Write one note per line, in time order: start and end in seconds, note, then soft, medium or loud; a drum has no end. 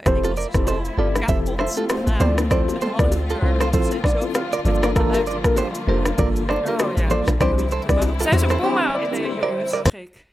0.06 0.46 F1 loud
0.06 7.37 F3 medium
0.06 4.61 A3 medium
0.06 0.29 C4 medium
0.06 4.61 C4 medium
0.06 0.29 E4 medium
0.06 2.18 E4 medium
0.06 7.37 F4 medium
0.06 0.29 G4 medium
0.06 0.29 A4 loud
0.06 0.33 C5 loud
0.06 kick loud
0.06 cross-stick loud
0.06 low conga medium
0.06 shaker medium
0.23 0.32 F4 medium
0.23 0.31 A4 medium
0.23 high bongo medium
0.23 shaker medium
0.37 0.47 A#4 medium
0.37 0.46 D5 medium
0.37 shaker soft
0.54 0.90 F1 loud
0.54 0.74 C4 medium
0.54 0.74 E4 medium
0.54 0.74 G4 medium
0.54 0.75 A4 medium
0.54 0.66 C5 medium
0.54 kick loud
0.54 cross-stick medium
0.54 shaker medium
0.67 0.78 A4 medium
0.67 0.77 C5 medium
0.67 high bongo medium
0.67 shaker medium
0.85 shaker medium
0.98 1.23 G1 medium
0.98 1.21 C4 medium
0.98 1.21 E4 medium
0.98 1.08 F4 medium
0.98 1.21 G4 medium
0.98 1.21 A4 medium
0.98 1.07 A4 medium
0.98 1.14 D5 medium
1.15 cross-stick medium
1.15 low bongo medium
1.15 shaker medium
1.28 1.68 F1 loud
1.28 1.51 C4 medium
1.28 1.51 E4 medium
1.28 1.52 G4 medium
1.28 1.52 A4 loud
1.28 1.39 C5 medium
1.28 1.38 E5 medium
1.28 kick medium
1.28 low conga medium
1.28 shaker medium
1.46 shaker medium
1.59 1.69 A4 medium
1.59 1.69 C5 medium
1.59 1.75 E5 medium
1.59 cross-stick medium
1.59 low bongo medium
1.76 1.97 C4 medium
1.76 1.97 E4 medium
1.76 1.84 F4 medium
1.76 1.97 G4 medium
1.76 1.97 A4 medium
1.76 1.84 A4 medium
1.76 shaker soft
1.89 2.05 C5 medium
1.89 cross-stick loud
1.89 high bongo medium
1.89 shaker medium
2.07 2.18 A1 medium
2.07 shaker medium
2.20 2.71 D2 loud
2.20 9.82 D3 medium
2.20 2.43 C4 medium
2.20 2.43 E4 medium
2.20 2.43 F4 medium
2.20 2.43 A4 medium
2.20 2.30 A4 medium
2.20 2.30 C5 medium
2.20 2.36 D5 medium
2.20 low conga medium
2.20 shaker medium
2.38 cross-stick loud
2.38 low bongo medium
2.38 shaker medium
2.51 2.74 C4 medium
2.51 2.74 E4 medium
2.51 2.74 F4 medium
2.51 2.74 A4 loud
2.51 2.61 A4 medium
2.51 2.77 C5 loud
2.51 2.60 D5 medium
2.51 kick loud
2.51 cross-stick medium
2.51 low conga medium
2.51 shaker medium
2.68 high bongo medium
2.68 shaker medium
2.81 2.92 A4 medium
2.81 2.91 C5 medium
2.81 shaker soft
2.99 3.35 D2 medium
2.99 3.19 C4 medium
2.99 3.19 E4 medium
2.99 3.19 F4 medium
2.99 3.19 A4 medium
2.99 3.11 D5 medium
2.99 kick loud
2.99 cross-stick loud
2.99 shaker medium
3.12 high bongo medium
3.12 shaker medium
3.30 3.38 F4 medium
3.30 3.37 A4 medium
3.30 shaker medium
3.42 3.82 C2 medium
3.42 3.66 C4 medium
3.42 3.66 E4 medium
3.42 3.66 F4 medium
3.42 3.66 A4 medium
3.42 3.58 C5 medium
3.60 3.68 A4 medium
3.60 3.68 C5 medium
3.60 cross-stick medium
3.60 low bongo medium
3.60 shaker medium
3.73 3.96 C4 medium
3.73 3.96 E4 medium
3.73 3.96 F4 medium
3.73 3.97 A4 loud
3.73 3.90 A4 medium
3.73 3.90 C5 medium
3.73 kick loud
3.73 low conga medium
3.73 shaker medium
3.91 shaker medium
4.04 4.20 D5 medium
4.04 kick medium
4.04 cross-stick medium
4.04 low bongo medium
4.21 4.42 C4 medium
4.21 4.42 E4 medium
4.21 4.42 F4 medium
4.21 4.42 A4 medium
4.21 shaker soft
4.34 4.50 F5 medium
4.34 cross-stick loud
4.34 high bongo medium
4.34 shaker medium
4.53 4.60 A#4 medium
4.53 4.60 D5 medium
4.53 shaker medium
4.65 5.66 G1 loud
4.65 9.82 G3 medium
4.65 4.94 A#3 medium
4.65 7.38 A#3 medium
4.65 4.94 D4 medium
4.65 4.94 F4 medium
4.65 4.94 A4 loud
4.65 4.81 D5 medium
4.65 low conga medium
4.65 shaker medium
4.83 4.91 A#4 medium
4.83 4.90 D5 medium
4.83 cross-stick loud
4.83 low bongo medium
4.83 shaker medium
4.96 5.19 A#3 medium
4.96 5.19 D4 medium
4.96 5.19 F4 medium
4.96 5.19 A4 loud
4.96 5.22 A#4 loud
4.96 kick loud
4.96 cross-stick loud
4.96 low conga medium
4.96 shaker medium
5.13 5.21 G4 medium
5.13 5.21 A#4 medium
5.13 high bongo medium
5.13 shaker medium
5.26 5.37 A#4 medium
5.26 5.36 D5 medium
5.26 shaker soft
5.44 5.64 A#3 medium
5.44 5.64 D4 medium
5.44 5.64 F4 medium
5.44 5.64 A4 medium
5.44 5.56 A#4 medium
5.44 kick loud
5.44 cross-stick loud
5.44 shaker medium
5.56 5.67 G4 medium
5.56 5.67 C5 medium
5.56 high bongo medium
5.56 shaker medium
5.75 shaker medium
5.87 6.13 F1 loud
5.87 6.10 A#3 medium
5.87 6.11 D4 medium
5.87 6.11 F4 medium
5.87 5.98 G4 medium
5.87 6.11 A4 medium
5.87 5.97 A#4 medium
5.87 6.03 C5 medium
6.05 cross-stick loud
6.05 low bongo medium
6.05 shaker medium
6.18 6.58 G1 loud
6.18 6.41 A#3 medium
6.18 6.41 D4 medium
6.18 6.41 F4 medium
6.18 6.41 A4 loud
6.18 6.29 A#4 medium
6.18 6.28 D5 medium
6.18 kick loud
6.18 low conga medium
6.18 shaker medium
6.36 shaker medium
6.49 6.59 A4 medium
6.49 6.59 C5 medium
6.49 6.64 D5 medium
6.49 cross-stick medium
6.49 low bongo medium
6.66 6.86 A#3 medium
6.66 6.87 D4 medium
6.66 6.87 F4 medium
6.66 6.74 G4 medium
6.66 6.87 A4 medium
6.66 6.74 A#4 medium
6.66 shaker soft
6.79 6.95 C5 medium
6.79 cross-stick loud
6.79 high bongo medium
6.79 shaker medium
6.97 7.22 A1 medium
6.97 shaker medium
7.10 7.33 A#3 medium
7.10 7.33 D4 medium
7.10 7.33 F4 medium
7.10 7.33 A4 medium
7.10 7.21 A4 medium
7.10 7.20 C5 medium
7.10 7.26 D5 medium
7.10 low conga medium
7.10 shaker medium
7.28 7.38 A#1 medium
7.28 cross-stick loud
7.28 low bongo medium
7.28 shaker medium
7.40 7.80 C2 loud
7.40 9.83 E3 medium
7.40 7.64 C4 loud
7.40 9.83 C4 medium
7.40 7.64 D4 medium
7.40 9.83 E4 medium
7.40 7.64 E4 medium
7.40 7.64 G4 loud
7.40 7.51 G4 medium
7.40 7.67 C5 loud
7.40 7.50 D5 medium
7.40 kick loud
7.40 cross-stick loud
7.40 low conga medium
7.40 shaker medium
7.58 high bongo medium
7.58 shaker medium
7.71 7.82 A4 medium
7.71 7.81 C5 medium
7.71 shaker soft
7.89 8.25 C2 medium
7.89 8.09 C4 medium
7.89 8.09 D4 medium
7.89 8.09 E4 medium
7.89 8.09 G4 medium
7.89 8.01 D5 medium
7.89 kick loud
7.89 cross-stick loud
7.89 shaker medium
8.02 high bongo medium
8.02 shaker medium
8.19 8.27 F4 medium
8.19 8.27 A4 medium
8.19 shaker medium
8.32 8.58 E2 loud
8.32 8.55 C4 medium
8.32 8.56 D4 medium
8.32 8.56 E4 medium
8.32 8.56 G4 medium
8.32 8.48 C5 medium
8.32 shaker medium
8.50 8.58 A4 medium
8.50 8.57 C5 medium
8.50 cross-stick medium
8.50 low bongo medium
8.50 shaker medium
8.63 8.86 C4 medium
8.63 8.86 D4 medium
8.63 8.86 E4 medium
8.63 8.86 G4 loud
8.63 8.80 G4 medium
8.63 8.79 C5 medium
8.95 9.09 D5 medium
9.11 9.32 C4 medium
9.11 9.32 D4 medium
9.11 9.32 E4 medium
9.11 9.32 G4 medium
9.25 9.70 C5 medium
9.43 9.50 A#4 medium
9.43 9.49 D5 medium
9.73 9.80 A#4 medium
9.73 9.80 D5 medium
9.85 9.90 F1 loud
9.85 9.90 C3 medium
9.85 9.90 E3 medium
9.85 9.90 F3 medium
9.85 9.90 A3 medium
9.85 9.90 C4 loud
9.85 9.90 E4 medium
9.85 9.90 G4 medium
9.85 9.90 A4 loud
9.85 9.90 C5 loud
9.85 kick loud
9.85 cross-stick loud
9.85 crash loud
9.85 low conga medium
9.85 shaker medium